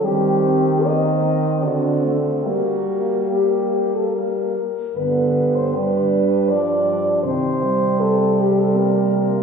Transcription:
<<
  \new Staff \with { instrumentName = "French horn" } { \time 3/4 \key g \minor \tempo 4 = 77 g'4 ees''4 fis'8. r16 | fis'4 g'8 g'16 a'16 bes'4 | b'8. c''16 b'4 d''4 | c''4 a'8 g'16 a'16 bes'4 | }
  \new Staff \with { instrumentName = "French horn" } { \time 3/4 \key g \minor c'4 c'4 c'4 | bes4 bes4. r8 | b4 d'2 | c'4 c'4 bes4 | }
  \new Staff \with { instrumentName = "French horn" } { \clef bass \time 3/4 \key g \minor g8 c'8 bes8 c'8 d'8 a8 | bes2~ bes8 r8 | d4 g4 f4 | ees8 g2~ g8 | }
  \new Staff \with { instrumentName = "French horn" } { \clef bass \time 3/4 \key g \minor ees2 d4 | g2~ g8 r8 | g,2. | c2. | }
>>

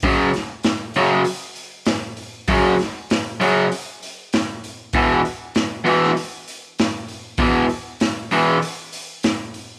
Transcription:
<<
  \new Staff \with { instrumentName = "Overdriven electric guitar" } { \clef bass \time 4/4 \key e \lydian \tempo 4 = 98 <fis, cis fis>8 r4 <fis, cis fis>8 r2 | <fis, cis fis>8 r4 <fis, cis fis>8 r2 | <e, b, e>8 r4 <e, b, e>8 r2 | <e, b, e>8 r4 <e, b, e>8 r2 | }
  \new DrumStaff \with { instrumentName = "Drums" } \drummode { \time 4/4 <hho bd>8 <hho sn>8 <hho sn>8 hho8 hho8 hho8 <hho sn>8 hho8 | <hho bd>8 <hho sn>8 <hho sn>8 hho8 hho8 hho8 <hho sn>8 hho8 | <hho bd>8 hho8 <hho sn>8 hho16 sn16 hho8 hho8 <hho sn>8 hho8 | <hho bd>8 hho8 <hho sn>8 hho8 hho8 hho8 <hho sn>8 hho8 | }
>>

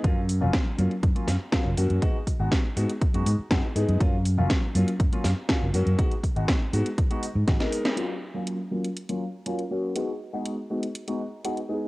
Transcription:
<<
  \new Staff \with { instrumentName = "Grand piano" } { \time 4/4 \key fis \major \tempo 4 = 121 <fis ais cis' eis'>16 r8 <fis ais cis' eis'>8 r16 <fis ais cis' eis'>16 r8 <fis ais cis' eis'>16 r8 <fis ais cis' eis'>16 r16 <fis ais cis' fis'>8 | <gis b dis' fis'>16 r8 <gis b dis' fis'>8 r16 <gis b dis' fis'>16 r8 <gis b dis' fis'>16 r8 <gis b dis' fis'>16 r16 <gis b dis' gis'>8 | <fis ais cis' eis'>16 r8 <fis ais cis' eis'>8 r16 <fis ais cis' eis'>16 r8 <fis ais cis' eis'>16 r8 <fis ais cis' eis'>16 r16 <fis ais cis' fis'>8 | <gis b dis' fis'>16 r8 <gis b dis' fis'>8 r16 <gis b dis' fis'>16 r8 <gis b dis' fis'>16 r8 <gis b dis' fis'>16 <gis b dis' ais'>8. |
<fis ais cis' eis'>16 r8 <fis ais cis' eis'>8 r16 <fis ais cis' eis'>16 r8 <fis ais cis' eis'>16 r8 <fis ais cis' eis'>16 r16 <fis ais cis' fis'>8 | <gis b dis' fis'>16 r8 <gis b dis' fis'>8 r16 <gis b dis' fis'>16 r8 <gis b dis' fis'>16 r8 <gis b dis' fis'>16 r16 <gis b dis' gis'>8 | }
  \new Staff \with { instrumentName = "Fingered electric bass" } { \clef bass \time 4/4 \key fis \major fis,8. fis,,16 r8 fis,16 r16 fis,16 r16 fis,16 r8 fis,,16 fis,16 fis,16 | r8. gis,,16 r8 gis,16 r8 fis,16 gis,16 r16 fis,16 r16 gis,16 fis,16 | fis,8. fis,,16 r8 fis,16 r16 fis,16 r16 fis,16 r8 fis,,16 fis,16 fis,16 | r8. gis,,16 r8 gis,16 r4 gis,16 gis,,16 r8. |
r1 | r1 | }
  \new DrumStaff \with { instrumentName = "Drums" } \drummode { \time 4/4 <hh bd>8 hho8 <hh bd sn>8 hho16 hh16 <hh bd>16 hh16 <hho sn>8 <hh bd sn>8 hho16 hh16 | <hh bd>8 <hho bd>8 <hho bd sn>8 hho16 hh16 <hh bd>16 hh16 hho8 <hh bd sn>8 hho16 hh16 | <hh bd>8 hho8 <hh bd sn>8 hho16 hh16 <hh bd>16 hh16 <hho sn>8 <hh bd sn>8 hho16 hh16 | <hh bd>16 hh16 <hho bd>16 hh16 <hho bd sn>8 hho16 hh16 <hh bd>16 hh16 hho8 <hh bd sn>16 <hh sn>16 hho16 <hh sn>16 |
hh4 hh8. hh16 hh16 hh8. hh16 hh8. | hh4 hh8. hh16 hh16 hh8. hh16 hh8. | }
>>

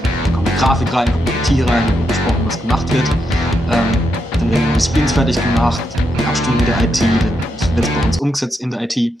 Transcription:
<<
  \new Staff \with { instrumentName = "Distorted electric guitar" } { \clef bass \time 4/4 \key d \mixolydian \tempo 4 = 146 e,8 e,8 fis,8 e,8 r8 e,8 d8 e,8 | e,8 e,8 fis,8 e,8 r8 e,8 d8 e,8 | e,8 e,8 fis,8 e,8 r8 e,8 d8 e,8 | e,8 e,8 fis,8 e,8 r8 e,8 d4 |
e,8 e,8 fis,8 e,8 r8 e,8 d8 e,8 | }
  \new Staff \with { instrumentName = "Distorted electric guitar" } { \clef bass \time 4/4 \key d \mixolydian e,8 e,8 fis,8 e,8 r8 e,8 d8 e,8 | e,8 e,8 fis,8 e,8 r8 e,8 d8 e,8 | e,8 e,8 fis,8 e,8 r8 e,8 d8 e,8 | e,8 e,8 fis,8 e,8 r8 e,8 d4 |
e,8 e,8 fis,8 e,8 r8 e,8 d8 e,8 | }
  \new Staff \with { instrumentName = "Distorted electric guitar" } { \clef bass \time 4/4 \key d \mixolydian e,8 e,8 fis,8 e,8 r8 e,8 d8 e,8 | e,8 e,8 fis,8 e,8 r8 e,8 d8 e,8 | e,8 e,8 fis,8 e,8 r8 e,8 d8 e,8 | e,8 e,8 fis,8 e,8 r8 e,8 d4 |
e,8 e,8 fis,8 e,8 r8 e,8 d8 e,8 | }
  \new Staff \with { instrumentName = "Fingered electric bass" } { \clef bass \time 4/4 \key d \mixolydian e,,8 e,,8 fis,,8 e,,8 r8 e,,8 d,8 e,,8 | e,,8 e,,8 fis,,8 e,,8 r8 e,,8 d,8 e,,8 | e,,8 e,,8 fis,,8 e,,8 r8 e,,8 d,8 e,,8 | e,,8 e,,8 fis,,8 e,,8 r8 e,,8 d,4 |
e,,8 e,,8 fis,,8 e,,8 r8 e,,8 d,8 e,,8 | }
  \new DrumStaff \with { instrumentName = "Drums" } \drummode { \time 4/4 <cymc bd>8 bd8 <cymc sn>8 bd8 cymc8 bd8 <cymc sn>8 bd8 | <cymc bd>8 bd8 <cymc sn>8 bd8 cymc8 bd8 <cymc sn>8 bd8 | <cymc bd>8 bd8 <cymc sn>8 bd8 cymc8 bd8 <cymc sn>8 bd8 | <cymc bd>8 bd8 <cymc sn>8 bd8 cymc8 bd8 <cymc sn>4 |
<cymc bd>8 bd8 <cymc sn>8 bd8 cymc8 bd8 <cymc sn>8 bd8 | }
>>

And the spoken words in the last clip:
Dann kommt die Grafik rein, kommt die IT rein, dann wird besprochen, was gemacht wird. Ähm, dann werden irgendwann die Screens fertig gemacht, in Abstimmung mit der IT, dann wird es bei uns umgesetzt in der IT.